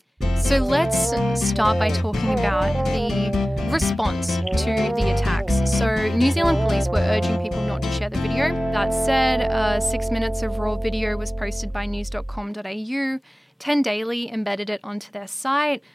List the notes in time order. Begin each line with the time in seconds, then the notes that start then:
0.21 F1 F3 C4 E4 A4
0.44 F3 C4 E4 A4
0.58 G3
0.68 C2 F3 C4 E4 A4
0.81 A3
0.92 F3 C4 E4 A4
1.06 A#3
1.16 C2 C3 G3 A#3 D#4 G4
1.41 C3 G3 A#3 D#4 G4
1.54 G3
1.65 F2 F3 C4 D#4 A4
1.89 F3 C4 D#4 A4
2.13 A#1 D3 F3 A#3 D4 A4
2.26 C4
2.37 D3 F3 A#3 D4 A4
2.51 D4
2.61 F1 D3 F3 A#3 D4 A4
2.74 C4
2.85 D3 F3 A#3 D4 A4
2.98 A#3
3.09 C2 C3 G3 A#3 E4 G4
3.33 C2 C3 G3 A#3 E4 G4
3.56 D2 C3 G3 A#3 E4 G4
3.81 E2 C3 G3 A#3 E4 G4
4.05 F2 F3 C4 E4 A4
4.28 F3 C4 E4 A4
4.42 F#3
4.52 D2 D3 A3 C4 F#4 A4
4.64 A3
4.77 D3 A3 C4 F#4 A4
4.88 A#3
5.00 G1 D3 F3 A#3 D4 G4
5.25 D3 F3 A#3 D4 G4
5.37 G3
5.47 C2 C3 E3 G3 A#3 E4 G4
5.72 C3 G3 A#3 E4 G4
5.96 F2 F3 C4 E4 A4
6.20 F3 C4 E4 A4
6.36 G3
6.44 C2 F3 C4 E4 A4
6.60 A3
6.69 F3 G3 C4 E4 A4
6.85 F3
6.95 F2 F3 C4 E4 A4
7.22 F3 C4 E4 A4
7.51 C2 F3 C4 E4 A4
7.82 F3 C4 E4 A4
8.14 F1 F3 A3 C4 E4 A4